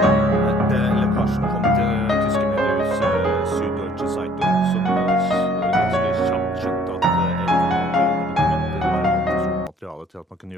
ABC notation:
X:1
M:3/4
L:1/16
Q:1/4=133
K:Db
V:1 name="Grand piano"
d8- d2 z2 | f4 e2 d2 c d e c | d B A8- A2 | a4 g e f2 e3 f |
g2 d8- d2 | b4 a2 g2 f4 | a4 g e f2 e4 |]
V:2 name="Grand piano" clef=bass
[D,,,D,,]2 [F,A,A]2 [D,,,D,,]2 [F,A,A]2 [D,,,D,,]2 [F,A,A]2 | [D,,,D,,]4 [A,DA]4 [A,DA]4 | [F,,,F,,]4 [A,DA]4 [A,DA]4 | [G,,,G,,]4 [B,DG]4 [B,DG]4 |
[B,,,,B,,,]4 [B,DG]4 [B,DG]4 | [F,,,F,,]4 [A,DF]4 [A,DF]4 | [E,,,E,,]4 [G,CG]4 [G,CG]4 |]